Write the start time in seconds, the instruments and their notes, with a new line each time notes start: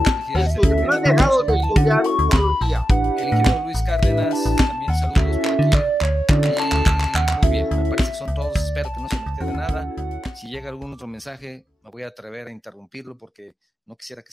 Already playing: soft synth lead A5
0.06 kick, snare, clap
0.21 closed hi-hat
0.35 fm bass D#2, soft synth lead F#5, open hi-hat
0.46 soft synth lead D#5 E5, closed hi-hat
0.63 fm bass D2, analog polysynth C#4 E4 F#4 A4, soft synth lead E5, kick, closed hi-hat
0.77 closed hi-hat
0.92 soft synth lead F#5, closed hi-hat
1.05 fm bass D3, soft synth lead E5, closed hi-hat
1.19 soft synth lead D5, kick, snare, clap
1.34 closed hi-hat
1.48 fm bass D2, soft synth lead F#5, closed hi-hat
1.62 soft synth lead A5, closed hi-hat
1.76 fm bass D3, analog polysynth C#4 E4 F#4 A4, soft synth lead F#5, kick, closed hi-hat
1.91 closed hi-hat
2.04 soft synth lead C#6, closed hi-hat
2.19 fm bass D2, closed hi-hat
2.32 fm bass D2, soft synth lead B5, kick, snare, clap
2.61 fm bass A#1, soft synth lead A5, open hi-hat
2.75 closed hi-hat
2.89 fm bass A1, analog polysynth D4 E4 G4 B4, soft synth lead F#5, kick, closed hi-hat
3.04 closed hi-hat
3.18 closed hi-hat
3.32 fm bass A2, closed hi-hat
3.46 kick, snare, clap
3.74 fm bass A1, closed hi-hat
3.88 soft synth lead E5, closed hi-hat
4.03 fm bass A2, analog polysynth D4 E4 G4 B4, kick, closed hi-hat
4.17 closed hi-hat
4.31 soft synth lead A5, closed hi-hat
4.45 fm bass A1, closed hi-hat
4.59 kick, snare, clap
4.88 fm bass D#2, soft synth lead F#5, open hi-hat
5.02 closed hi-hat
5.16 fm bass D2, analog polysynth C#4 E4 F#4 A4, soft synth lead E5, kick, clap
5.45 clap
5.59 fm bass D3
5.73 soft synth lead D5, kick, clap
6.01 fm bass D2, soft synth lead C#5, clap
6.29 fm bass D3, analog polysynth C#4 E4 F#4 A4, soft synth lead D5, kick, clap
6.44 clap
6.58 soft synth lead A5, clap
6.72 fm bass D2, clap
6.86 fm bass D2, kick, clap
7.01 clap
7.15 fm bass D#2, soft synth lead F#5, clap
7.29 clap
7.42 fm bass D2, analog polysynth C#4 E4 F#4 A4, soft synth lead E5, kick, closed hi-hat
7.71 fm bass D2, closed hi-hat
7.85 closed hi-hat
7.99 kick, snare, clap, closed hi-hat
8.28 fm bass C#2, closed hi-hat
8.41 soft synth lead D5, closed hi-hat
8.55 fm bass D2, kick, closed hi-hat
8.83 fm bass B1, soft synth lead A5, closed hi-hat
8.98 closed hi-hat
9.11 kick, snare, clap, closed hi-hat
9.26 fm bass C#2, closed hi-hat
9.40 fm bass E2, analog polysynth C#4 E4 F#4 A4, soft synth lead F#5, open hi-hat
9.54 fm bass D#2, closed hi-hat
9.68 fm bass D2, analog polysynth C#4 E4 F#4 A4, kick, closed hi-hat
9.97 fm bass D2, soft synth lead F#5, closed hi-hat
10.11 closed hi-hat
10.25 kick, snare, clap, closed hi-hat
10.40 closed hi-hat
10.54 fm bass B1, soft synth lead A5, closed hi-hat
10.68 closed hi-hat
10.82 fm bass C#2, soft synth lead D6, kick, closed hi-hat
11.10 fm bass D2, closed hi-hat
11.25 closed hi-hat
11.38 fm bass D3, kick, snare, clap, closed hi-hat
11.66 fm bass D2, analog polysynth C#4 E4 F#4 A4, open hi-hat
11.81 fm bass D#2, closed hi-hat